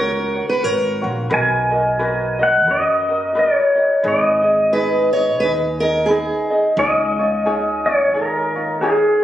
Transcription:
Already playing: upright bass C#2, ukulele F#4 A#4 C#5, steel-string acoustic guitar A#4, pedal steel guitar F#5
0.35 ukulele F#4 C#5
0.49 steel-string acoustic guitar B4
0.63 upright bass G#1, ukulele F#4 A#4 C#5, steel-string acoustic guitar A#4
1.02 upright bass A#1, ukulele F4 F#4 C#5
1.30 upright bass B1, ukulele F#4 A#4 B4 D#5
1.34 pedal steel guitar G#5
1.71 ukulele F#4 A#4 D#5
1.99 ukulele F#4 A#4 B4 D#5
2.39 ukulele F#4 A#4 D#5, pedal steel guitar F#5
2.67 upright bass F#2, ukulele F#4 A#4 B4 D#5, pedal steel guitar D#5
3.08 ukulele F#4 A#4 D#5
3.35 ukulele F#4 A#4 B4 D#5, pedal steel guitar C#5
3.75 ukulele F#4 A#4 D#5
4.03 upright bass G#1, ukulele D#4 G#4 B4 D#5
4.08 pedal steel guitar D#5
4.42 ukulele D#4 G#4 D#5
4.73 ukulele D#4 G#4 B4 D#5, steel-string acoustic guitar B4
5.13 ukulele D#4 G#4 D#5, steel-string acoustic guitar C#5
5.40 upright bass D#2, ukulele D#4 G#4 B4, steel-string acoustic guitar B4
5.45 ukulele D#5
5.80 ukulele D#4 G#4 D#5, steel-string acoustic guitar A#4
6.06 steel-string acoustic guitar G#4, ukulele B4
6.10 ukulele D#4 G#4 D#5
6.50 ukulele D#4 G#4 D#5
6.77 upright bass C#2, ukulele D#4 F4 G#4 C#5, pedal steel guitar D#5
7.19 ukulele D#4 F4 C#5
7.46 ukulele D#4 F4 G#4 C#5
7.86 ukulele D#4 F4 C#5, pedal steel guitar C#5
8.13 upright bass G#1, ukulele D#4 F4 G#4 C#5, pedal steel guitar A#4
8.55 ukulele D#4 F4 C#5
8.81 ukulele D#4 F4 G#4 C#5, pedal steel guitar G#4

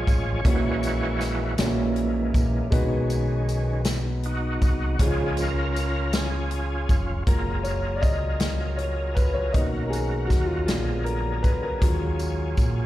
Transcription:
Already playing: grand piano A#2 A#3 C#4 F4 G#4 C#5, tonewheel organ F4 G#4 C#5
0.07 fingered electric bass A1, tonewheel organ F3 G#3 C#4, kick, closed hi-hat, tambourine
0.44 fingered electric bass A#1, grand piano A#2 A#3 C#4 E4 F#4 C#5, tonewheel organ E3 G#3 A#3 E4 F#4 C#5, kick, closed hi-hat
0.83 closed hi-hat, tambourine
1.21 snare, closed hi-hat, tambourine
1.57 fingered electric bass A#1, grand piano A#2 A3 C#4 E4 F#4 C#5, tonewheel organ E3 G#3 A#3, snare, closed hi-hat, tambourine
1.65 grand piano A#3
1.96 closed hi-hat
2.34 fingered electric bass A#1, kick, closed hi-hat, tambourine
2.70 fingered electric bass B1, grand piano B2 G#3 B3 D#4 F#4 B4, tonewheel organ D#3 G#3 C#4, kick, closed hi-hat
3.10 closed hi-hat, tambourine
3.49 closed hi-hat, tambourine
3.85 snare, closed hi-hat, tambourine
4.23 tonewheel organ D#4 F#4, closed hi-hat
4.62 fingered electric bass C2, kick, closed hi-hat, tambourine
4.99 fingered electric bass C#2, grand piano C#3 C#4 D#4 G#4, tonewheel organ F3 G#3 C#4 F4, kick, closed hi-hat
5.04 grand piano F4, tonewheel organ G#4
5.37 tonewheel organ C#4 F4 A#4, closed hi-hat, tambourine
5.76 closed hi-hat, tambourine
6.13 tonewheel organ C#4 F4 G#4, snare, closed hi-hat, tambourine
6.51 closed hi-hat
6.89 fingered electric bass F1, kick, closed hi-hat, tambourine
7.26 fingered electric bass F#1, tonewheel organ F#3 F4 G#4 A#4, grand piano G#3 A#3 F4 A#4, kick, closed hi-hat
7.64 grand piano C#5, closed hi-hat, tambourine
7.95 grand piano D5
8.01 fingered electric bass C#2, grand piano D#5, kick, closed hi-hat, tambourine
8.40 snare, closed hi-hat, tambourine
8.77 grand piano C#5, closed hi-hat
9.15 grand piano B4, kick, closed hi-hat, tambourine
9.34 grand piano C#5
9.53 fingered electric bass B1, tonewheel organ D#3 F#3 F#4, grand piano A#3 C#4 D#4 D#5, kick, closed hi-hat
9.86 grand piano G#4 A#4
9.93 closed hi-hat, tambourine
10.27 fingered electric bass D#2, grand piano F#4, kick, snare, tambourine
10.31 closed hi-hat
10.46 grand piano F4
10.66 fingered electric bass A#1, tonewheel organ D3 G#4, grand piano G#3 B3 D4 F4, snare, closed hi-hat, tambourine
11.04 grand piano A#4, closed hi-hat
11.43 grand piano B4, kick, closed hi-hat, tambourine
11.63 grand piano A#4
11.81 fingered electric bass D#2, tonewheel organ F#3 C#4 F4, grand piano F#3 G#3 C#4 F4, kick, closed hi-hat
12.19 closed hi-hat, tambourine
12.57 fingered electric bass A#2, kick, closed hi-hat, tambourine

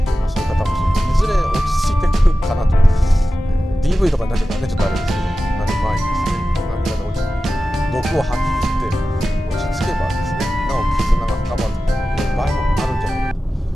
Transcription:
0.06 fingered electric bass C2, grand piano C4 E4 G4 A4, clean electric guitar E4, closed hi-hat, tambourine
0.36 fingered electric bass D2, grand piano C4 D4 F4 A4, clean electric guitar D4, flute A5, kick, snare, closed hi-hat, tambourine
0.65 fingered electric bass F2, clean electric guitar E4, flute C6, kick, closed hi-hat, tambourine
0.95 fingered electric bass A1, clean electric guitar E4, snare, closed hi-hat, tambourine
1.21 fingered electric bass D3, flute D6, closed hi-hat
1.25 tambourine
1.54 fingered electric bass D3, kick, snare, closed hi-hat, tambourine
1.83 fingered electric bass A1, clean electric guitar D4, kick, closed hi-hat, tambourine
2.13 fingered electric bass C2, snare, closed hi-hat, tambourine
2.42 fingered electric bass D2, clean electric guitar C4, grand piano C4 D4 F4 A4, closed hi-hat, tambourine
2.72 clean electric guitar A3, grand piano C4 E4 F4 A4
3.02 clean electric guitar C4
3.32 clean electric guitar C4
3.91 snare
4.05 snare
4.21 clean electric guitar B3
4.35 snare
4.50 clean electric guitar C4, snare
4.78 grand piano C4 E4 F4 A4, clean electric guitar E4, flute F5, glockenspiel F6, snare
4.95 snare
5.07 fingered electric bass F2, grand piano C4 E4 F4 A4 C5, flute A5, glockenspiel A6, kick, snare, crash, tambourine
5.37 fingered electric bass G2, clean electric guitar C4, flute A5, glockenspiel A6, kick, closed hi-hat, tambourine
5.66 fingered electric bass A2, clean electric guitar D4, flute B5, glockenspiel B6, snare, closed hi-hat, tambourine
5.97 flute C6, glockenspiel C7, closed hi-hat, tambourine
6.11 fingered electric bass C3
6.26 fingered electric bass F3, kick, snare, closed hi-hat, tambourine
6.55 fingered electric bass C2, grand piano C4 E4 F4 A4 B4, clean electric guitar E4, kick, closed hi-hat, tambourine
6.85 clean electric guitar E4, snare, closed hi-hat, tambourine
7.14 fingered electric bass B1, grand piano C4 E4 F4 A4 C5, glockenspiel F6, closed hi-hat, tambourine
7.20 flute F5
7.44 fingered electric bass C2, grand piano C4 D4 D#4 G4 C5, glockenspiel A6, kick, snare, closed hi-hat, tambourine
7.49 flute A5
7.74 fingered electric bass D2, clean electric guitar D4, glockenspiel A6, kick, closed hi-hat, tambourine
7.79 flute A5
8.03 fingered electric bass G1, clean electric guitar D#4, flute G5, glockenspiel G6, snare, closed hi-hat, tambourine
8.32 fingered electric bass C3, flute C6, glockenspiel C7, closed hi-hat, tambourine
8.61 fingered electric bass C3, kick, snare, closed hi-hat, tambourine
8.90 fingered electric bass G1, grand piano C4 D4 D#4 G4 C5, clean electric guitar G4, kick, closed hi-hat, tambourine
9.21 clean electric guitar D#4, snare, closed hi-hat, tambourine
9.50 fingered electric bass G1, grand piano C4 D4 D#4 G4 D#5, clean electric guitar D4, glockenspiel F6, closed hi-hat, tambourine
9.56 flute F5
9.80 fingered electric bass F1, grand piano C4 E4 F4 A4 C5, flute A5, glockenspiel A6, kick, snare, closed hi-hat, tambourine
10.10 fingered electric bass A1, clean electric guitar C4, glockenspiel A6, kick, closed hi-hat, tambourine
10.14 flute A5
10.39 clean electric guitar D4, flute B5, glockenspiel B6, snare, closed hi-hat, tambourine
10.68 fingered electric bass C2, flute C6, glockenspiel C7, closed hi-hat, tambourine
10.99 fingered electric bass F2, kick, snare, closed hi-hat, tambourine
11.28 fingered electric bass C2, grand piano C4 E4 F4 A4 C5, clean electric guitar E4, kick, closed hi-hat, tambourine
11.44 snare
11.58 clean electric guitar E4, snare, closed hi-hat, tambourine
11.87 fingered electric bass B1, grand piano C4 E4 F4 A4 C5, flute G5, glockenspiel G6, closed hi-hat, tambourine
12.17 fingered electric bass C2, grand piano C4 D4 D#4 G4 C5, kick, snare, closed hi-hat, tambourine
12.46 fingered electric bass D2, clean electric guitar D4, glockenspiel B6, kick, closed hi-hat, tambourine
12.50 flute B5
12.76 fingered electric bass G1, clean electric guitar G4, flute A5, glockenspiel A6, snare, closed hi-hat, tambourine
13.06 fingered electric bass C3, flute G5, glockenspiel G6, closed hi-hat, tambourine

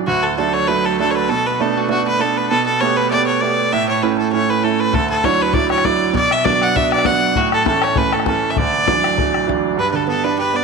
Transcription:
0.07 grand piano D2, fiddle F#4
0.23 fiddle A4
0.36 grand piano F#3 A3 D4, fiddle A4
0.53 fiddle C#5
0.68 grand piano F#3 A3 D4, fiddle B4
0.85 fiddle A4
0.99 grand piano F#3 A3 D4, fiddle A4
1.11 fiddle C#5
1.15 fiddle B4
1.29 grand piano B2, fiddle A4
1.46 fiddle B4
1.60 grand piano A3 B3 D4, fiddle A4
1.77 fiddle F#4
1.88 grand piano A3 B3 D4, fiddle F#4
2.07 fiddle B4
2.19 grand piano A3 B3 D4, fiddle A4
2.37 fiddle B4
2.48 grand piano B2, fiddle A4 B4
2.66 fiddle A4
2.81 grand piano A3 B3 G4, fiddle C#5
2.97 fiddle B4
3.10 grand piano A3 B3 G4, fiddle D5
3.26 fiddle C#5
3.41 grand piano A3 B3 G4, fiddle D5
3.73 grand piano A2, fiddle E5
3.89 fiddle C#5
4.03 grand piano A3 C#4 E4, fiddle B4
4.18 fiddle A4
4.32 grand piano A3 C#4 E4, fiddle C#5
4.50 fiddle B4
4.64 grand piano A3 C#4 E4, fiddle A4
4.80 fiddle B4
4.93 grand piano D2, fiddle A4, bodhran
5.10 fiddle A4
5.24 grand piano F#3 D4 E4, fiddle C#5, bodhran
5.42 fiddle B4
5.53 grand piano F#3 D4 E4, fiddle D5, bodhran
5.70 fiddle C#5, bodhran
5.78 bodhran
5.84 grand piano F#3 D4 E4, fiddle D5, bodhran
6.13 grand piano B2, fiddle D5, bodhran
6.31 fiddle E5, bodhran
6.44 grand piano F#3 B3 D4, fiddle D5, bodhran
6.62 fiddle F#5, bodhran
6.75 grand piano F#3 B3 D4, fiddle E5, bodhran
6.92 fiddle D5, bodhran
6.99 bodhran
7.05 grand piano F#3 B3 D4, fiddle F#5, bodhran
7.35 grand piano A2, fiddle F#4, bodhran
7.52 fiddle A4, bodhran
7.66 grand piano E3 A3 C#4, fiddle A4, bodhran
7.82 fiddle C#5, bodhran
7.96 grand piano E3 A3 C#4, fiddle B4, bodhran
8.13 fiddle A4, bodhran
8.20 bodhran
8.26 grand piano E3 A3 C#4, fiddle A4, bodhran
8.50 fiddle E5
8.56 grand piano D2, fiddle D5, bodhran
8.88 grand piano E3 F#3 D4, bodhran
9.04 bodhran
9.17 grand piano E3 F#3 D4, bodhran
9.34 bodhran
9.47 grand piano E3 F#3 D4, bodhran
9.77 grand piano G2, fiddle B4
9.91 grand piano D3, fiddle B4
9.95 fiddle A4
10.07 grand piano B3, fiddle A4
10.24 grand piano D4, fiddle B4
10.38 grand piano G4, fiddle B4
10.54 grand piano B3, fiddle D5

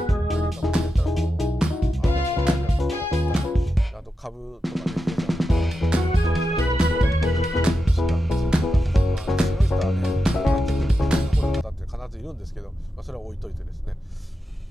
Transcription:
Already playing: reed electric piano B3
0.00 tonewheel organ B3, reed electric piano F#4 G#4
0.09 fingered electric bass E1, tonewheel organ G#3, kick, closed hi-hat
0.19 fingered electric bass D#1
0.30 fingered electric bass E1, reed electric piano E3 D#4 E4 G#4, closed hi-hat, tambourine
0.52 closed hi-hat, tambourine
0.62 fingered electric bass E1, reed electric piano D#4 E4 G#4, snare
0.74 snare, clap, closed hi-hat, tambourine
0.95 fingered electric bass E1, kick, closed hi-hat, tambourine
1.06 reed electric piano D#4 E4 G#4, closed hi-hat
1.16 fingered electric bass E2, closed hi-hat, tambourine
1.39 fingered electric bass B1, reed electric piano D#4 E4 G#4, closed hi-hat, tambourine
1.61 fingered electric bass D#2, snare, clap, closed hi-hat, tambourine
1.71 reed electric piano D#4 E4 F#4
1.82 fingered electric bass B1, kick, closed hi-hat, tambourine
1.93 fingered electric bass C2, closed hi-hat
2.03 fingered electric bass C#2, reed electric piano C#3 C#4 F4 B4, string section F4 F5, kick, closed hi-hat, tambourine
2.16 snare
2.25 closed hi-hat, tambourine
2.36 fingered electric bass C#2, reed electric piano C#4 F4 B4, snare
2.47 snare, clap, closed hi-hat, tambourine
2.69 fingered electric bass C#2, kick, closed hi-hat, tambourine
2.79 reed electric piano C#4 F4 B4, closed hi-hat
2.90 string section G#4 G#5, closed hi-hat
3.01 muted fingered electric bass stroke
3.11 fingered electric bass D#2, reed electric piano C#4 F4 B4, closed hi-hat, tambourine
3.33 fingered electric bass C#2, snare, clap, closed hi-hat, tambourine
3.43 reed electric piano C#4 F4 B4
3.55 fingered electric bass E1, kick, open hi-hat
3.66 fingered electric bass F1, closed hi-hat
3.77 kick, crash
4.64 snare
4.75 snare
4.86 snare
4.96 snare
5.07 snare
5.18 snare
5.29 snare
5.40 snare
5.49 fingered electric bass E2, reed electric piano E3 B3 E4 G#4 B4, kick, crash, tambourine
5.62 snare
5.71 ride, tambourine
5.81 fingered electric bass E2, reed electric piano B3 E4 G#4 B4, snare
5.93 tonewheel organ F#4, snare, clap, ride, tambourine
6.14 fingered electric bass E2, tonewheel organ G#4, kick, ride, tambourine
6.25 reed electric piano B3 E4 G#4 B4, ride
6.35 fingered electric bass E3, ride, tambourine
6.57 fingered electric bass B1, reed electric piano B3 E4 G#4 B4, tonewheel organ B4, ride, tambourine
6.79 fingered electric bass D#2, snare, clap, ride, tambourine
6.90 reed electric piano B3 E4 G#4 B4
7.00 fingered electric bass D2, tonewheel organ C#5, kick, ride, tambourine
7.12 fingered electric bass D#2, ride
7.22 fingered electric bass E1, reed electric piano E3 B3 E4 G#4 A#4, tonewheel organ B4, ride, tambourine
7.34 snare
7.44 ride, tambourine
7.54 fingered electric bass E1, reed electric piano B3 E4 G#4 B4, snare
7.65 snare, clap, ride, tambourine
7.87 fingered electric bass E1, kick, ride, tambourine
7.97 reed electric piano B3 E4 G#4 B4
8.09 fingered electric bass E2, ride
8.29 fingered electric bass B1, reed electric piano B3 E4 G#4 B4, ride, tambourine
8.53 fingered electric bass D#2, snare, clap, ride, tambourine
8.62 reed electric piano B3 E4 G#4 B4
8.74 fingered electric bass E1, kick, open hi-hat, ride
8.85 fingered electric bass F1, ride
8.94 fingered electric bass F#1, reed electric piano C#4 F#4 A#4 C#5, kick, hi-hat pedal, ride, tambourine
9.17 ride, tambourine
9.27 fingered electric bass F#1, reed electric piano C#4 F#4 A#4 C#5, snare
9.39 snare, clap, ride, tambourine
9.60 fingered electric bass F#1, kick, ride, tambourine
9.70 reed electric piano C#4 F#4 A#4 C#5
9.81 fingered electric bass F#2, ride
10.03 reed electric piano C#4 F#4 A#4 C#5, ride, tambourine
10.14 fingered electric bass F#1
10.25 fingered electric bass A#1, snare, clap, ride, tambourine
10.34 reed electric piano C#4 F#4 A#4 E5
10.45 fingered electric bass C#2, reed electric piano C#3 C#4 E4 G#4 C#5, kick, ride, tambourine
10.57 fingered electric bass C2, ride
10.68 fingered electric bass C#2, ride, tambourine
10.80 snare
10.89 kick, ride, tambourine
10.99 fingered electric bass C#2, reed electric piano C#4 E4 G#4 C#5, snare
11.11 snare, clap, ride, tambourine
11.33 fingered electric bass C#2, kick, ride, tambourine
11.43 reed electric piano C#4 E4 G#4 C#5
11.54 ride, tambourine

